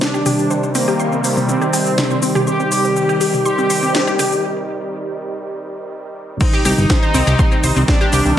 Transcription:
Already playing: analog synth pad C3 D#3 G3
0.01 synth arpeggio sound C4, analog polysynth D4, snare, shaker
0.14 synth arpeggio sound G4, shaker
0.26 synth arpeggio sound G4, open hi-hat, mid tom, shaker
0.39 shaker
0.50 synth arpeggio sound C5, shaker
0.63 synth arpeggio sound C5, shaker
0.75 analog polysynth A#3, synth arpeggio sound C4, open hi-hat, shaker
0.88 synth arpeggio sound G4, shaker
1.00 synth arpeggio sound C6, shaker
1.12 synth arpeggio sound C4, shaker
1.24 synth arpeggio sound C5, open hi-hat, shaker
1.37 synth arpeggio sound C4, mid tom, shaker
1.49 synth arpeggio sound C4, analog polysynth C4, shaker
1.62 synth arpeggio sound G4, shaker
1.73 synth arpeggio sound G4, open hi-hat, shaker
1.86 shaker
1.98 synth arpeggio sound C5, snare, mid tom, shaker
2.11 synth arpeggio sound C5, shaker
2.22 synth arpeggio sound C4, open hi-hat, shaker
2.35 synth arpeggio sound G4, mid tom, shaker
2.47 analog polysynth G4, synth arpeggio sound C6, shaker
2.60 synth arpeggio sound C4, shaker
2.72 synth arpeggio sound C5, open hi-hat, shaker
2.84 synth arpeggio sound C4, shaker
2.96 synth arpeggio sound C4, shaker
3.09 synth arpeggio sound G4, shaker
3.21 synth arpeggio sound G4, open hi-hat, shaker
3.34 mid tom, shaker
3.45 analog polysynth G4, synth arpeggio sound C6, shaker
3.58 synth arpeggio sound C4, shaker
3.70 synth arpeggio sound C5, open hi-hat, shaker
3.83 synth arpeggio sound C4, shaker
3.95 synth arpeggio sound C4, snare, shaker
4.07 synth arpeggio sound G4, shaker
4.19 synth arpeggio sound G4, open hi-hat, mid tom, shaker
4.32 shaker
6.41 analog synth pad C3 D#3 G3, synth arpeggio sound C4, analog polysynth D#4, kick, crash, shaker
6.53 synth arpeggio sound G4, shaker
6.65 analog synth bass C2, synth arpeggio sound G4, open hi-hat, shaker
6.78 analog synth bass G1, shaker
6.90 synth arpeggio sound C5, kick, snare, shaker
7.03 synth arpeggio sound C5, shaker
7.14 analog synth bass C2, synth arpeggio sound C4, open hi-hat, shaker
7.27 analog synth bass C2, synth arpeggio sound G4, mid tom, shaker
7.39 synth arpeggio sound C6, kick, shaker
7.52 synth arpeggio sound C4, shaker
7.64 analog synth bass C2, synth arpeggio sound C5, open hi-hat, shaker
7.76 analog synth bass C2, synth arpeggio sound C4, shaker
7.88 synth arpeggio sound C4, analog polysynth D4, kick, snare, shaker
8.01 synth arpeggio sound G4, shaker
8.13 analog synth bass C2, synth arpeggio sound G4, open hi-hat, mid tom, shaker
8.26 analog synth bass C2, shaker

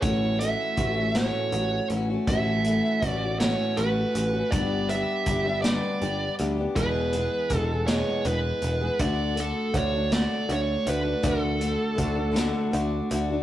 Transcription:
0.02 picked electric bass A1, steel-string acoustic guitar A2 E3 A3 C#4 F#4, lead electric guitar C#5, kick, closed hi-hat
0.39 steel-string acoustic guitar E3 A3 C#4, lead electric guitar E5, closed hi-hat
0.44 steel-string acoustic guitar F#4
0.77 picked electric bass A1, steel-string acoustic guitar E3 A3 C#4, clean electric guitar F#4, kick, closed hi-hat
0.81 steel-string acoustic guitar F#4
0.96 steel-string acoustic guitar A3 C#4 F#4
1.15 steel-string acoustic guitar A2 E3 A3 C#4 F#4, lead electric guitar C#5, snare, closed hi-hat
1.52 picked electric bass A1, steel-string acoustic guitar E3 A3 C#4, clean electric guitar F#4, closed hi-hat
1.57 steel-string acoustic guitar F#4
1.90 picked electric bass A1, steel-string acoustic guitar E3 A3, clean electric guitar C#4, closed hi-hat
1.95 steel-string acoustic guitar C#4 F#4
2.10 steel-string acoustic guitar A3 C#4 F#4
2.27 picked electric bass A1, steel-string acoustic guitar A2 E3 A3 C#4 F#4, lead electric guitar E5, kick, closed hi-hat
2.64 steel-string acoustic guitar E3, closed hi-hat
2.69 steel-string acoustic guitar A3 C#4 F#4
3.02 picked electric bass A1, steel-string acoustic guitar E3, clean electric guitar F#4, kick, closed hi-hat
3.07 steel-string acoustic guitar A3 C#4 F#4, lead electric guitar D5
3.24 steel-string acoustic guitar A3 C#4 F#4
3.40 steel-string acoustic guitar A2 E3, lead electric guitar C#5, snare, closed hi-hat
3.44 steel-string acoustic guitar A3 C#4 F#4
3.77 picked electric bass A1, steel-string acoustic guitar E3, clean electric guitar F#4, lead electric guitar B4, closed hi-hat
3.81 steel-string acoustic guitar A3 C#4 F#4
4.15 picked electric bass A1, steel-string acoustic guitar E3 A3 C#4, closed hi-hat
4.20 steel-string acoustic guitar F#4
4.33 steel-string acoustic guitar A3 C#4 F#4
4.51 picked electric bass G1, steel-string acoustic guitar G2 D3, lead electric guitar D5, kick, closed hi-hat
4.55 steel-string acoustic guitar G3 B3 D4 G4
4.89 steel-string acoustic guitar G3 B3 D4, lead electric guitar E5, closed hi-hat
4.95 steel-string acoustic guitar G4
5.26 picked electric bass G1, steel-string acoustic guitar G3 B3 D4, kick, closed hi-hat
5.30 steel-string acoustic guitar G4
5.44 steel-string acoustic guitar G3 B3 D4 G4
5.62 steel-string acoustic guitar G2 D3 G3 B3 D4 G4, lead electric guitar D5, snare, closed hi-hat
6.01 picked electric bass G1, steel-string acoustic guitar G3 B3 D4 G4, closed hi-hat
6.38 picked electric bass D2, steel-string acoustic guitar G3 B3 D4, closed hi-hat
6.43 steel-string acoustic guitar G4
6.57 steel-string acoustic guitar G3 B3 D4 G4
6.76 picked electric bass E1, steel-string acoustic guitar E2 B2 E3 G#3 G#4, lead electric guitar B4, kick, closed hi-hat
6.80 steel-string acoustic guitar B3
7.13 steel-string acoustic guitar E3 G#3 B3, closed hi-hat
7.17 steel-string acoustic guitar G#4
7.50 picked electric bass E1, steel-string acoustic guitar E3, clean electric guitar G#4, kick, closed hi-hat
7.54 steel-string acoustic guitar G#3 B3 G#4, lead electric guitar A4
7.71 steel-string acoustic guitar E3 G#3 B3 G#4
7.87 steel-string acoustic guitar E2 B2 E3 G#3, lead electric guitar C#5, snare, closed hi-hat
7.91 steel-string acoustic guitar B3 G#4
8.25 picked electric bass E1, steel-string acoustic guitar E3 G#3 B3 G#4, lead electric guitar B4, closed hi-hat
8.61 picked electric bass E1, steel-string acoustic guitar E3 G#3 B3 G#4, closed hi-hat
8.80 steel-string acoustic guitar E3 G#3 B3 G#4
8.99 picked electric bass D2, steel-string acoustic guitar D3 A3 D4 F#4, lead electric guitar D5, kick, closed hi-hat
9.34 steel-string acoustic guitar D3 A3 D4 F#4, closed hi-hat
9.40 lead electric guitar A4
9.74 picked electric bass D2, steel-string acoustic guitar D3 A3 D4 F#4, lead electric guitar C#5, kick, closed hi-hat
9.93 steel-string acoustic guitar A3 D4 F#4
10.10 steel-string acoustic guitar D3 A3 D4 F#4, snare, closed hi-hat
10.14 lead electric guitar D5
10.49 picked electric bass D2, steel-string acoustic guitar D3 A3 D4, clean electric guitar F#4, lead electric guitar C#5, closed hi-hat
10.53 steel-string acoustic guitar F#4
10.85 picked electric bass D2, steel-string acoustic guitar D3 A3 D4 F#4, closed hi-hat
10.89 lead electric guitar B4
11.03 steel-string acoustic guitar A3 D4 F#4
11.22 picked electric bass D2, steel-string acoustic guitar D3 A3 D4 F#4, kick, closed hi-hat
11.27 lead electric guitar A4
11.59 steel-string acoustic guitar D3 A3 D4 F#4, closed hi-hat
11.95 picked electric bass D2, steel-string acoustic guitar D3 A3 D4 F#4, kick, closed hi-hat
12.14 steel-string acoustic guitar A3 D4 F#4
12.32 steel-string acoustic guitar D3 A3 D4 F#4
12.36 snare, closed hi-hat
12.72 picked electric bass D2, steel-string acoustic guitar D3 A3 D4, closed hi-hat
12.76 steel-string acoustic guitar F#4
13.10 picked electric bass D2, steel-string acoustic guitar D3 A3 D4 F#4, closed hi-hat
13.30 steel-string acoustic guitar A3 D4 F#4

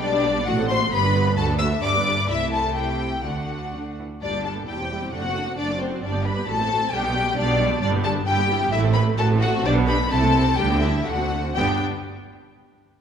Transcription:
Already playing: double bass section B1, cello section B2
0.02 viola section G3 D4, violin section D4 D5
0.13 viola section B3 G4
0.25 viola section G3 D4
0.36 viola section B3 G4
0.46 double bass section A1, cello section A2, viola section A3 F#4, violin section F#4 F#5
0.59 viola section C4 A4
0.69 viola section A3 F#4, violin section C5 C6
0.82 viola section C4 A4
0.92 double bass section G1, cello section G2, viola section B3 G4, violin section B4 B5
1.04 viola section D4 B4
1.15 viola section B3 G4
1.26 viola section D4 B4
1.37 double bass section D2, cello section D2, viola section A3 F#4, violin section A4 A5
1.48 viola section D4 A4
1.58 viola section A3 F#4, violin section E5 E6
1.71 viola section D4 A4
1.83 double bass section G1, cello section G2, viola section D4 G4, violin section D5 D6
1.95 viola section B3 B4
2.07 viola section D4 G4
2.18 viola section B3 B4
2.29 double bass section C2, cello section C3, viola section A3 E4, violin section E4 E5
2.52 violin section A4 A5
2.76 violin section G4 G5
3.24 double bass section D2, cello section D3, viola section A3 D4, violin section F#4 F#5
3.74 cello section D3
3.99 cello section E3
4.21 double bass section G1, cello section G2, viola section G3 D4, violin section D4 D5
4.33 viola section B3 G4
4.44 viola section G3 D4, violin section A4 A5
4.56 viola section B3 G4
4.67 double bass section E1, cello section E2, viola section G3 E4, violin section G4 G5
4.79 viola section C4 G4
4.90 viola section G3 E4
5.01 viola section C4 G4
5.12 double bass section F#1, cello section F#2, viola section A3 D4, violin section F#4 F#5
5.23 viola section C4 F#4
5.35 viola section A3 D4
5.47 viola section C4 F#4
5.58 double bass section F#1, cello section F#2, viola section A3 D4, violin section D4 D5
5.69 viola section C4 F#4
5.80 viola section A3 D4, violin section C4 C5
5.91 viola section C4 F#4
6.02 double bass section G1, cello section G2, viola section G3 D4, violin section D4 D5
6.13 viola section B3 G4
6.24 viola section G3 D4, violin section B4 B5
6.36 viola section B3 G4
6.47 double bass section A1, cello section A2, viola section A3 F#4, violin section A4 A5
6.59 viola section C4 A4
6.69 viola section A3 F#4
6.81 viola section C4 A4
6.92 double bass section B1, cello section B2, viola section G3 D4, violin section G4 G5
7.03 viola section B3 G4
7.13 viola section G3 D4
7.24 viola section B3 G4
7.36 double bass section B1, cello section B2, viola section G3 D4, violin section D4 D5
7.46 viola section B3 G4
7.58 viola section G3 D4
7.70 viola section B3 G4
7.81 double bass section G1, cello section G2, viola section G3 D4, violin section D4 D5
7.93 viola section B3 G4
8.04 viola section G3 D4, violin section A4 A5
8.16 viola section B3 G4
8.27 double bass section G1, cello section G2, viola section G3 E4, violin section G4 G5
8.38 viola section B3 G4
8.50 viola section G3 E4
8.61 viola section B3 G4
8.72 double bass section A1, cello section A2, viola section A3 E4, violin section E4 E5
8.84 viola section C4 A4
8.94 viola section A3 E4, violin section B4 B5
9.05 viola section C4 A4
9.18 double bass section A1, cello section A2, viola section A3 F#4, violin section A4 A5
9.30 viola section C4 A4
9.41 viola section A3 F#4, violin section F#4 F#5
9.53 viola section C4 A4
9.65 double bass section B1, cello section B2, viola section D4 G4, violin section D4 D5
9.75 viola section B3 B4
9.87 viola section D4 G4, violin section B4 B5
9.99 viola section B3 B4
10.10 double bass section C2, cello section C3, viola section C4 E4, violin section A4 A5
10.22 viola section A3 C4
10.34 viola section C4 E4
10.46 viola section A3 C4
10.57 double bass section D2, cello section D3, viola section G3 D4, violin section G4 G5
10.69 viola section B3 G4
10.81 viola section G3 D4, violin section E4 E5
10.93 viola section B3 G4
11.06 double bass section D2, cello section D3, viola section A3 D4, violin section F#4 F#5
11.18 viola section C4 F#4
11.30 viola section A3 D4
11.42 viola section C4 F#4
11.55 double bass section G1, cello section G2, viola section B3 D4, violin section G4 G5

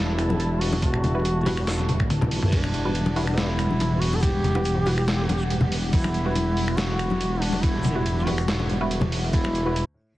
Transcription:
Already playing: detuned saw bass E1, analog synth pad G3 E4 A5, duduk E4
0.19 finger snap, closed hi-hat
0.30 muted conga, high conga
0.40 closed hi-hat
0.61 duduk F#4, open hi-hat
0.72 muted conga
0.82 detuned saw bass E1, duduk F#4, kick, closed hi-hat
0.94 finger snap
1.04 closed hi-hat, muted conga, low conga
1.15 synth stab G3 E4 F#4 B4
1.25 closed hi-hat
1.46 synth stab G3 E4 F#4 B4, open hi-hat, muted conga, high conga
1.57 finger snap
1.67 snare, closed hi-hat
1.79 muted conga
1.88 detuned saw bass D1, closed hi-hat, low conga
2.00 finger snap, kick
2.10 closed hi-hat, high tom
2.21 high tom, muted conga, low conga
2.31 detuned saw bass B1, open hi-hat
2.42 mid tom
2.52 detuned saw bass E1, synth texture G3, duduk D4, analog synth pad F#5, kick, closed hi-hat, ride, crash
2.64 finger snap, muted conga
2.74 closed hi-hat
2.85 synth stab G3 E4 F#4 B4
2.95 closed hi-hat, ride
3.06 muted conga
3.16 synth stab G3 E4 F#4 B4, open hi-hat
3.27 finger snap
3.37 duduk E4, snare, closed hi-hat, ride, muted conga
3.59 finger snap, closed hi-hat
3.71 high conga
3.80 closed hi-hat, ride, muted conga
4.01 duduk F#4, open hi-hat
4.13 duduk A4, muted conga
4.22 detuned saw bass E1, duduk G4, kick, closed hi-hat, ride
4.44 closed hi-hat, low conga
4.55 synth stab G3 E4 F#4 B4, muted conga
4.65 closed hi-hat, ride
4.86 synth stab G3 E4 F#4 B4, open hi-hat, muted conga
4.98 finger snap
5.08 snare, closed hi-hat, ride
5.29 detuned saw bass E1, closed hi-hat, muted conga
5.50 closed hi-hat, ride
5.61 muted conga, low conga
5.72 open hi-hat
5.92 detuned saw bass E1, duduk E4, kick, closed hi-hat, ride
6.04 finger snap, muted conga
6.14 closed hi-hat
6.25 synth stab G3 E4 F#4 B4
6.35 closed hi-hat, ride, muted conga
6.57 open hi-hat
6.68 finger snap
6.77 duduk F#4, snare, closed hi-hat, ride, muted conga
6.99 finger snap, closed hi-hat
7.10 muted conga, high conga
7.21 closed hi-hat, ride
7.41 duduk D4, open hi-hat
7.53 muted conga
7.62 detuned saw bass E1, duduk E4, kick, closed hi-hat, ride
7.84 closed hi-hat, muted conga, low conga
7.95 synth stab G3 E4 F#4 B4
8.06 closed hi-hat, ride
8.26 synth stab G3 E4 F#4 B4, duduk F#4, open hi-hat, muted conga, high conga
8.38 finger snap
8.48 snare, closed hi-hat, ride
8.60 muted conga
8.70 detuned saw bass E1, closed hi-hat
8.81 synth stab G3 E4 F#4 B4
8.91 closed hi-hat, ride
9.01 muted conga, low conga
9.12 open hi-hat
9.33 detuned saw bass E1, duduk E4, analog synth pad B4, kick, closed hi-hat, ride
9.44 finger snap, muted conga
9.55 closed hi-hat
9.66 synth stab G3 E4 F#4 B4
9.76 closed hi-hat, ride

